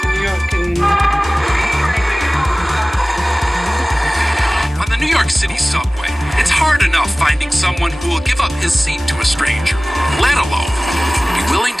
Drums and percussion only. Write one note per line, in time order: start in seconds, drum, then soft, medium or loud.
0.03 kick loud
0.03 closed hi-hat medium
0.16 snare soft
0.16 closed hi-hat soft
0.27 closed hi-hat medium
0.27 open hi-hat medium
0.40 closed hi-hat soft
0.51 kick loud
0.51 snare loud
0.51 closed hi-hat medium
0.64 closed hi-hat soft
0.76 closed hi-hat medium
0.76 open hi-hat medium
0.88 closed hi-hat soft
1.00 kick loud
1.00 closed hi-hat medium
1.13 closed hi-hat soft
1.24 snare soft
1.24 closed hi-hat medium
1.24 open hi-hat medium
1.37 snare soft
1.37 closed hi-hat soft
1.48 kick loud
1.48 snare loud
1.48 closed hi-hat medium
1.61 snare soft
1.61 closed hi-hat soft
1.72 closed hi-hat medium
1.72 open hi-hat loud
1.85 closed hi-hat soft
1.97 kick loud
1.97 closed hi-hat medium
2.09 snare soft
2.09 closed hi-hat soft
2.21 closed hi-hat medium
2.21 open hi-hat loud
2.34 closed hi-hat soft
2.45 kick loud
2.45 snare loud
2.45 closed hi-hat medium
2.45 open hi-hat medium
2.58 closed hi-hat soft
2.69 closed hi-hat medium
2.69 open hi-hat loud
2.82 closed hi-hat soft
2.93 kick loud
2.93 closed hi-hat medium
3.06 closed hi-hat soft
3.17 snare medium
3.17 closed hi-hat medium
3.17 open hi-hat loud
3.30 snare soft
3.30 closed hi-hat soft
3.42 kick loud
3.42 snare loud
3.42 closed hi-hat medium
3.55 closed hi-hat soft
3.66 closed hi-hat medium
3.66 open hi-hat loud
3.79 closed hi-hat soft
3.90 kick loud
3.90 closed hi-hat medium
4.03 snare soft
4.03 closed hi-hat soft
4.14 closed hi-hat medium
4.14 open hi-hat loud
4.27 closed hi-hat soft
4.38 kick loud
4.38 snare loud
4.38 closed hi-hat medium
4.51 closed hi-hat soft
4.62 closed hi-hat medium
4.62 open hi-hat loud
4.76 closed hi-hat soft
4.86 kick loud
4.86 closed hi-hat medium
5.00 closed hi-hat soft
5.11 snare soft
5.11 closed hi-hat medium
5.11 open hi-hat loud
5.24 snare soft
5.24 closed hi-hat soft
5.35 kick loud
5.35 snare loud
5.35 closed hi-hat medium
5.48 snare soft
5.48 closed hi-hat soft
5.60 closed hi-hat medium
5.60 open hi-hat loud
5.72 closed hi-hat soft
5.84 kick loud
5.84 closed hi-hat medium
5.97 snare soft
5.97 closed hi-hat soft
6.07 closed hi-hat medium
6.07 open hi-hat loud
6.21 closed hi-hat soft
6.32 kick loud
6.32 snare loud
6.32 closed hi-hat medium
6.32 open hi-hat medium
6.45 closed hi-hat soft
6.56 closed hi-hat medium
6.56 open hi-hat loud
6.69 closed hi-hat soft
6.80 kick loud
6.80 closed hi-hat medium
6.93 closed hi-hat soft
7.04 snare soft
7.04 closed hi-hat medium
7.04 open hi-hat loud
7.18 snare medium
7.18 closed hi-hat soft
7.28 kick loud
7.28 snare loud
7.28 closed hi-hat medium
7.42 closed hi-hat soft
7.53 closed hi-hat medium
7.53 open hi-hat loud
7.66 closed hi-hat soft
7.77 kick loud
7.77 closed hi-hat medium
7.90 snare soft
7.90 closed hi-hat soft
8.01 closed hi-hat medium
8.01 open hi-hat loud
8.14 closed hi-hat soft
8.25 kick loud
8.25 snare loud
8.25 closed hi-hat medium
8.38 closed hi-hat soft
8.50 closed hi-hat medium
8.50 open hi-hat loud
8.62 closed hi-hat soft
8.74 kick loud
8.74 closed hi-hat medium
8.87 closed hi-hat soft
8.98 snare soft
8.98 closed hi-hat medium
8.98 open hi-hat loud
9.11 snare soft
9.11 closed hi-hat soft
9.22 kick loud
9.22 snare loud
9.22 closed hi-hat medium
9.35 snare soft
9.35 closed hi-hat soft
9.47 closed hi-hat medium
9.47 open hi-hat loud
9.59 closed hi-hat soft
9.71 kick loud
9.71 closed hi-hat medium
9.84 snare soft
9.84 closed hi-hat soft
9.95 closed hi-hat medium
9.95 open hi-hat medium
10.08 closed hi-hat soft
10.19 kick loud
10.19 snare loud
10.19 closed hi-hat medium
10.19 open hi-hat medium
10.32 closed hi-hat soft
10.43 closed hi-hat medium
10.43 open hi-hat medium
10.56 closed hi-hat soft
10.68 kick loud
10.68 closed hi-hat medium
10.80 closed hi-hat soft
10.91 snare soft
10.91 closed hi-hat medium
10.91 open hi-hat medium
11.05 snare soft
11.05 closed hi-hat soft
11.16 kick loud
11.16 snare loud
11.16 closed hi-hat medium
11.29 closed hi-hat soft
11.40 closed hi-hat medium
11.40 open hi-hat medium
11.53 closed hi-hat soft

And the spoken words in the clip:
in New York. In, On the New York City subway, it's hard enough finding someone who will give up his seat to a stranger, let alone be willing